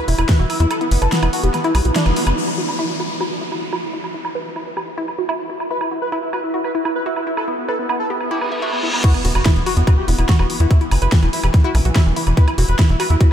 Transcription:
0.08 E1 E4, open hi-hat
0.18 E1 E4, closed hi-hat, high woodblock
0.29 B4, kick, snare, closed hi-hat
0.39 E1 E4 F#4
0.50 E4, open hi-hat, high woodblock
0.60 E2 E4, closed hi-hat
0.71 A4, closed hi-hat, high woodblock
0.81 B3 E4, closed hi-hat
0.91 F#1 B3, open hi-hat
1.02 F#1 A4 B4, closed hi-hat, high woodblock
1.12 B3, snare, closed hi-hat
1.23 E1 B3 E4, closed hi-hat, high woodblock
1.33 F#4, open hi-hat
1.43 E1 B3 G4, closed hi-hat
1.54 B3, snare, closed hi-hat, high woodblock
1.64 E4, closed hi-hat
1.75 B1 B3, open hi-hat, high woodblock
1.85 B1 B3 F#4, closed hi-hat
1.96 D4 E4, snare, closed hi-hat
2.06 F#1 B3, closed hi-hat, high woodblock
2.16 B3 E4, open hi-hat
2.27 F#1 B3, closed hi-hat, high woodblock
2.37 E4, downlifter
2.48 high woodblock
2.58 F#4
2.68 high woodblock
2.79 E4
3.00 F#4, high woodblock
3.21 F#4, high woodblock
3.41 E4
3.52 E4, high woodblock
3.73 F#4, high woodblock
3.93 E4
4.04 high woodblock
4.14 E4
4.25 high woodblock
4.35 B4
4.56 E4, high woodblock
4.77 G4, high woodblock
4.98 E4
5.08 high woodblock
5.18 F#4
5.29 E4, high woodblock
5.50 E4
5.60 high woodblock
5.71 E4 B4
5.81 E4, high woodblock
5.91 E4 F#4
6.02 B4
6.12 E4, high woodblock
6.23 E4
6.33 F#4 B4, high woodblock
6.43 E4
6.54 E4 F#4
6.64 B4, high woodblock
6.75 E4
6.85 E4, high woodblock
6.96 B4
7.06 E4 F#4
7.16 E4, high woodblock
7.27 E4
7.37 A4, high woodblock
7.48 B3 E4
7.58 B3
7.68 A4 B4, high woodblock
7.79 B3
7.89 B3 E4, high woodblock
8.00 A4
8.10 B3 G4
8.21 B3, reverse cymbal, high woodblock
8.31 E4 G4
8.41 B3, high woodblock
8.52 B3 E5
8.62 F#4 E5
8.73 B3, high woodblock
8.83 B3 E4
8.93 B3, high woodblock
9.04 E4 F#4, kick, closed hi-hat, crash, impact
9.14 B3, closed hi-hat, high woodblock
9.25 E1 B3 F#4, open hi-hat
9.35 E1 F#4, closed hi-hat, high woodblock
9.46 B3 E4, kick, snare, closed hi-hat
9.56 E1 B3, closed hi-hat
9.66 F#4, open hi-hat, high woodblock
9.77 E2 B3, closed hi-hat
9.87 B3 F#4, kick, closed hi-hat, high woodblock
9.98 G4
10.08 E1 B3 E4, open hi-hat
10.18 E1 B3 E4, closed hi-hat, high woodblock
10.29 F#4, kick, snare, closed hi-hat
10.39 E1 B3 F#4, high woodblock
10.50 B3, open hi-hat
10.60 E2 B3 E4, closed hi-hat
10.71 E4, kick, closed hi-hat, high woodblock
10.81 E3 E4, closed hi-hat
10.91 F#1 E3, open hi-hat, high woodblock
11.02 F#1 E4 B4, closed hi-hat
11.12 E3, kick, snare, closed hi-hat
11.23 E1 E3 E4, closed hi-hat, high woodblock
11.33 E4, open hi-hat
11.43 E1 E3 G4, closed hi-hat, high woodblock
11.54 E3, kick, snare, closed hi-hat
11.64 E4 F#4
11.75 B1 E3, open hi-hat, zap, high woodblock
11.85 B1 E3 F#4, closed hi-hat
11.96 E4, kick, snare, closed hi-hat, high woodblock
12.06 E1 E3
12.16 E3 E4, open hi-hat
12.27 E1 E3, closed hi-hat, high woodblock
12.37 E4 B4, kick, closed hi-hat
12.48 E4, closed hi-hat, high woodblock
12.58 E1 E4 F#4, open hi-hat
12.68 E1 B4, closed hi-hat
12.79 E4, kick, snare, closed hi-hat, high woodblock
12.89 E1 E4, closed hi-hat
13.00 F#4 B4, open hi-hat, high woodblock
13.10 E2 E4, closed hi-hat
13.21 E4 F#4, kick, closed hi-hat

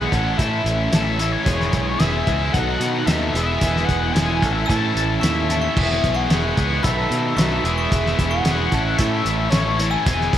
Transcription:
Already playing: E3 G#3 B3 E4 G#4 F#5
0.12 A1 A2 E3 A3 C#4 E4 A4, kick, closed hi-hat
0.38 A2 E3 A3 C#4 E5, kick, closed hi-hat
0.42 E4 A4
0.64 A1, closed hi-hat
0.91 A1 A2 E3 A3 C#4 E4 A4 E5, snare, closed hi-hat
1.19 A2 E3 A3 C#4 E4 A4, closed hi-hat
1.32 C#5
1.46 E1 E3 G#3 B3 E4 G#4, kick, closed hi-hat
1.61 snare
1.73 B1, kick, closed hi-hat
1.84 C#5
1.98 E1 E3 G#3 B3 E4 G#4 E5, snare, closed hi-hat
2.27 C#2 E3 G#3 B3 E4 G#4, kick, closed hi-hat
2.53 B1 B2 D#3 F#3 B3 D#4 A4 F#5, kick, closed hi-hat
2.80 B2, closed hi-hat
3.06 D#2 B2 D#3 F#3 B3 D#4 A4 E5, snare, closed hi-hat
3.34 E1 E3 G#3 B3 E4 G#4, closed hi-hat
3.43 D#5 E5
3.61 E1 E3 G#3 B3 E4 G#4, kick, closed hi-hat
3.76 snare
3.85 F#5
3.89 E1, kick, closed hi-hat
4.13 E1 E3 G#3 G#5, snare, closed hi-hat
4.17 B3 E4 G#4
4.42 A1 A2 E3 A3 C#4 E4 A4, kick, closed hi-hat
4.52 E5
4.66 A2 A5 E6, kick
4.70 E3 A3 C#4 E4 A4, closed hi-hat
4.95 A1, closed hi-hat
5.20 D#2 A2 E3 A3 E5 C#6, closed hi-hat
5.24 C#4 E4 A4, snare
5.49 A2 E3 A3 C#4 E4 A4, closed hi-hat
5.61 E5 C#6
5.76 E1 E3 G#3 B3 E4 G#4, kick, crash
5.91 snare
6.04 B1, kick, closed hi-hat
6.15 F#5 C#6
6.30 E1 E3 G#3 B3 E4 G#4, snare, closed hi-hat
6.57 C#2 E3 G#3 B3 E4 G#4, kick, closed hi-hat
6.83 B1 B2 D#3 F#3 B3 D#4 A4 E5 B5, kick, closed hi-hat
7.11 B2, closed hi-hat
7.37 B1 B2 D#3 F#3 B3 D#4 A4 E5 C#6, snare, closed hi-hat
7.64 E1 E3 G#3 B3 E4 G#4, closed hi-hat
7.77 E5 C#6
7.92 E1 E3 G#3 B3 E4 G#4, kick, closed hi-hat
8.06 snare
8.19 E1, kick, closed hi-hat
8.30 F#5 C#6
8.44 E1 E3 G#3 B3 E4 G#4, snare, closed hi-hat
8.72 A1 A2 E3 A3 C#4 E4 A4, kick, closed hi-hat
8.97 A2 E3 A3 C#4 E4 E5 C#6, kick, closed hi-hat
9.02 A4
9.25 A1, closed hi-hat
9.50 A1 A2 E3 C#5 A5, snare, closed hi-hat
9.54 A3 C#4 E4 A4
9.79 A2 E3 A3 C#4 E4 A4, closed hi-hat
9.90 G#5 E6
10.05 E1 E3 G#3 B3 E4 G#4, kick, closed hi-hat
10.21 snare
10.33 B1, kick, closed hi-hat

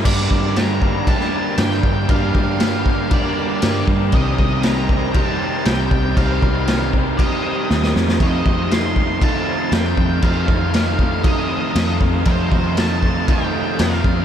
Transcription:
0.04 G2 D3 G3 A#3 D4 G4 A#4 D5 F5 G5, kick, crash
0.31 G2, kick
0.56 A#5, snare, crash
0.81 G2 D3 G3 A#3 D4, kick
1.06 G2 D3 G3 A#3 D4 G4 A5, kick, crash
1.20 snare
1.58 G2 D3 G3 A#3 D4 G5, snare, crash
1.72 snare
1.83 G2, kick
2.07 G2 D3 G3 A#3 D4 G4 F5, kick, crash
2.12 D4
2.35 G2, kick
2.60 snare, crash
2.84 G2 D3 G3 A#3 D4, kick
3.11 G2 D3 G3 A#3 D4 G4 D5, kick, crash
3.61 G2 D3 G3 A#3, snare, crash
3.65 D4
3.87 G2, kick
4.11 C2 C3 D#3 G3 C4 D#4 C5 D#5, kick, crash
4.16 C4 G4
4.39 C2, kick
4.63 A#5, snare, crash
4.88 C3 G3 C4 D#4, kick
5.13 C3 D#3 G3 C4 A#5, kick, crash
5.18 G4
5.24 A5
5.65 C2 C3 G3 C4 D#4 G5, snare, crash
5.91 C2, kick
6.16 C2 C3 D#3 G3 C4 D#4 G4 F5, kick, crash
6.42 C2, kick
6.67 snare, crash
6.92 C3 G3 C4 D#4, kick
7.18 C3 D#3 G3 C4 D#5, kick, crash
7.22 G4
7.68 D#2 C3 G3 C4 D#4, snare
7.83 snare
7.96 F2, snare
8.09 snare
8.19 F2 C3 D#3 A3 D#4 F4 A4 D#5 F5, kick, crash
8.45 F2, kick
8.71 C6, snare, crash
8.96 F2 C3 D#3 A3 D#4, kick
9.21 F2 C3 D#3 A3 D#4 F4 A5, kick, crash
9.71 F2 C3 D#3 A3 D#4 G5, snare, crash
9.97 F2, kick
10.21 F2 C3 D#3 A3 D#4 F4 F5, kick, crash
10.48 F2, kick
10.74 snare, crash
10.97 F2 C3 D#3 A3 D#4, kick
11.23 F2 C3 D#3 A3 D#4 F4 D#5, kick, crash
11.73 F2 C3 D#3 A3 D#4, snare, crash
12.01 F2, kick
12.25 F2 C3 D#3 A3 D#4 F4 C5 D#5, kick, crash
12.52 F2, kick
12.77 A5, snare, crash
13.02 F2 C3 D#3 A3 D#4, kick
13.27 F2 C3 D#3 A3 D#4 F4 G5, kick, crash
13.78 F2 C3 D#3 A3 D#4 F5, snare, crash
13.92 snare
14.04 F2, kick

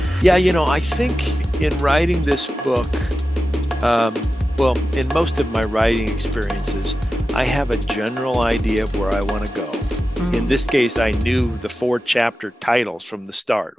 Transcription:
Already playing: reverse cymbal
0.04 F#2, kick, closed hi-hat
0.22 C#2, kick
0.32 snare
0.39 closed hi-hat, shaker
0.49 snare
0.67 snare
0.74 closed hi-hat
0.84 shaker
0.92 C#2, snare
1.01 closed hi-hat
1.09 snare
1.27 snare
1.44 kick, closed hi-hat
1.54 snare
1.61 C#2, kick
1.71 snare
1.79 closed hi-hat, shaker
1.89 snare
2.14 snare, closed hi-hat
2.23 shaker
2.31 snare
2.41 closed hi-hat
2.49 snare, closed hi-hat
2.59 snare
2.76 kick, snare, shaker
2.84 C#2, kick, closed hi-hat
2.93 snare
3.01 C#2, kick
3.11 snare
3.19 closed hi-hat, shaker
3.36 snare
3.54 snare, closed hi-hat
3.63 shaker
3.71 C#2, snare
3.81 closed hi-hat
3.88 closed hi-hat
3.98 snare
4.16 snare
4.23 B1, kick, closed hi-hat
4.41 C#2, kick
4.58 snare, closed hi-hat, shaker
4.75 snare
4.93 snare
5.03 shaker
5.10 snare
5.20 E2, snare, closed hi-hat
5.28 C#2, closed hi-hat
5.37 snare
5.55 kick, snare, shaker
5.63 kick, closed hi-hat
5.80 F#1, kick
5.90 snare
5.92 snare
5.95 snare, closed hi-hat, shaker
6.07 snare
6.25 snare
6.33 closed hi-hat
6.42 shaker
6.50 F#1, snare
6.60 closed hi-hat
6.68 snare, closed hi-hat
6.85 snare
7.02 kick, closed hi-hat
7.12 snare
7.20 F#1, kick
7.29 snare
7.37 closed hi-hat, shaker
7.47 snare
7.72 snare, closed hi-hat
7.82 shaker
7.90 snare
7.99 closed hi-hat
8.07 closed hi-hat
8.17 snare
8.34 kick, snare, shaker
8.42 F#1, kick, closed hi-hat
8.51 snare
8.59 F#1, kick
8.69 snare
8.77 closed hi-hat, shaker
8.81 closed hi-hat
8.86 closed hi-hat
8.90 snare, closed hi-hat
9.12 snare, closed hi-hat
9.21 shaker
9.29 F#1, snare
9.39 closed hi-hat
9.46 closed hi-hat
9.56 snare
9.73 snare
9.81 E1, kick, closed hi-hat
9.84 closed hi-hat
9.87 closed hi-hat
9.89 snare, closed hi-hat
9.92 closed hi-hat
9.94 closed hi-hat
9.97 F#1, kick, closed hi-hat
10.16 snare, closed hi-hat, shaker
10.34 snare
10.51 snare, closed hi-hat
10.61 shaker
10.69 snare
10.78 snare, closed hi-hat
10.86 closed hi-hat
10.96 B1, kick, snare
11.13 kick, snare, shaker
11.21 F#2, kick, closed hi-hat
11.38 C#2, kick, floor tom

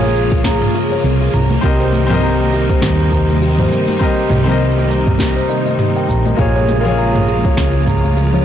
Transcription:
Already playing: A#1 C#3 F3 G#3 A#3 F4 G#4 C#5
0.02 C#5, high conga, cabasa
0.16 cabasa
0.32 G#4, kick, cabasa
0.44 A#5, kick, snare, high conga, cabasa
0.62 mid tom, cabasa
0.75 G#4, cabasa
0.90 C#5, high conga, cabasa
1.04 C2, cabasa
1.21 G#4, cabasa
1.34 C2 C3 D#3 G3 D#4 A#5, mid tom, cabasa
1.51 high conga, cabasa
1.61 C2 C4 G4 A#4 D#5, kick, cabasa
1.80 C5, cabasa
1.92 high conga, cabasa
2.07 C4 G4, mid tom, low conga
2.11 A#4 D#5, cabasa
2.24 A#5, cabasa
2.40 high conga, cabasa
2.53 G4, cabasa
2.70 C5, kick, cabasa
2.82 D#2, kick, snare, mid tom, high conga, cabasa
3.00 G4, cabasa
3.12 A#5, kick, cabasa
3.29 high conga, cabasa
3.42 G4, cabasa
3.58 C5, mid tom, low conga, cabasa
3.70 low conga, cabasa
3.88 G4, high conga, cabasa
3.99 C4 G4 A#4 D#5 A#5, kick, cabasa
4.19 cabasa
4.30 C2 G4, mid tom, high conga, cabasa
4.44 C4 G4 C5, low conga
4.49 A#4 D#5, cabasa
4.62 cabasa
4.77 G4, high conga, cabasa
4.90 A#5, cabasa
5.07 kick, mid tom, cabasa
5.19 G4, kick, snare, high conga, cabasa
5.36 C5, cabasa
5.50 D#5, cabasa
5.66 D#5, high conga, cabasa
5.79 G4, mid tom, cabasa
5.96 G5, cabasa
6.09 A#1 A#5, kick, cabasa
6.25 D#5, high conga, cabasa
6.36 A#1 C#3 F3 G#3 A#3 F4 G#4 C#5, kick, mid tom, cabasa
6.56 C#5, cabasa
6.69 high conga, cabasa
6.81 A#3 F4
6.85 G#4 C#5, low conga, cabasa
6.99 A#5, cabasa
7.15 mid tom, high conga, cabasa
7.28 G#4, cabasa
7.45 C#5, kick, cabasa
7.57 C#2, kick, snare, high conga, cabasa
7.75 G#4, cabasa
7.87 A#5, kick, mid tom, cabasa
8.04 high conga, cabasa
8.17 G#4, cabasa
8.33 C#5, low conga, cabasa

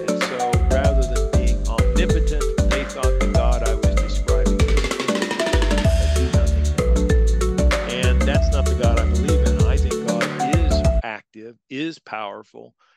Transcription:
0.08 F#3 A3 D4 F#4 A4 D5, shaker
0.22 cross-stick, clap, shaker
0.40 F#5, shaker
0.53 D2 F#4 A4, kick, cross-stick, closed hi-hat, shaker
0.70 F#3 A3 D4 F#4 C5 E5, shaker
0.84 G1 E5, kick, shaker
1.02 shaker
1.15 G4 A4, closed hi-hat, shaker
1.33 G1 G3 A3 D4 G4 C5 D5, kick, shaker
1.47 shaker
1.65 shaker
1.78 F#1 G4 B4, kick, cross-stick, closed hi-hat, shaker
1.95 G3 A3 D4 G4 A4, shaker
2.09 E1 A4, kick, shaker
2.27 shaker
2.40 G4 A4, closed hi-hat, shaker
2.58 F#1 G3 A3 D4 G4 B4 D5, kick, shaker
2.72 D5, cross-stick, clap, shaker
2.89 shaker
3.03 F#1 G4 C5, closed hi-hat, shaker
3.21 G3 A3 D4 G4 A4, cross-stick, shaker
3.35 G1 E5, kick, shaker
3.52 shaker
3.66 G4 A4, closed hi-hat, shaker
3.83 G1 G3 A3 D4 G4 B4 D5, kick, shaker
3.97 cross-stick, shaker
4.15 shaker
4.28 F#1 G4 A4 B4, closed hi-hat, shaker
4.46 G3 A3 D4 G4 A4, shaker
4.59 G1 A4, kick, snare, shaker
4.68 snare
4.77 snare, shaker
4.84 snare
4.91 G4 A4, snare, closed hi-hat, shaker
5.00 snare
5.08 G3 A3 D4 G4 B4 D5, snare, shaker
5.15 snare
5.22 snare, shaker
5.31 snare
5.39 E5, snare, shaker
5.46 snare
5.53 G1 G4 B4, snare, closed hi-hat, shaker
5.62 snare
5.71 G3 A3 D4 G4 A4 D5, snare, shaker
5.78 snare
5.84 D2 D3 F#3 A3 F#4 E5, kick, crash
6.02 shaker
6.16 F#4 A4, closed hi-hat, shaker
6.33 D2 F#3 A3 D4 F#4 A4 D5, kick, shaker
6.47 shaker
6.65 shaker
6.78 B1 F#4 A4 B4, kick, cross-stick, closed hi-hat, shaker
6.96 F#3 A3 D4 F#4 A4, shaker
7.10 A1 A4, kick, shaker
7.27 shaker
7.41 F#4 A4, closed hi-hat, shaker
7.58 C2 F#3 A3 D4 F#4 A4 D5, kick, shaker
7.72 D5, cross-stick, clap, shaker
7.89 shaker
8.03 C2 F#4 B4, closed hi-hat, shaker
8.21 F#3 A3 D4 F#4 C5, cross-stick, shaker
8.35 D2 E5, kick, shaker
8.52 shaker
8.66 F#4 A4, closed hi-hat, shaker
8.83 D2 F#3 A3 D4 F#4 A4 D5, kick, shaker
8.97 cross-stick, shaker
9.15 shaker
9.28 C2 F#4 A4 B4, closed hi-hat, shaker
9.46 F#3 A3 D4 F#4 B4, shaker
9.60 D2 A4, kick, shaker
9.77 shaker
9.91 F#4 A4, closed hi-hat, shaker
10.08 F#3 A3 D4 F#4 B4 D5, shaker
10.22 cross-stick, clap, shaker
10.39 F#5, shaker
10.53 D2 F#4 C5, kick, cross-stick, closed hi-hat, shaker
10.70 F#3 A3 D4 F#4 A4 E5, shaker
10.84 G1 G3 G4 E5, kick, shaker

